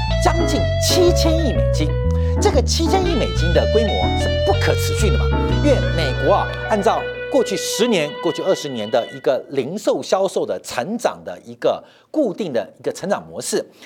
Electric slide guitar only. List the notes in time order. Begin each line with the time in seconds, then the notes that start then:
0.11 E5
3.06 A4
3.39 B4
3.55 D5
3.88 F#5
4.20 D5
4.54 A#4
5.52 B4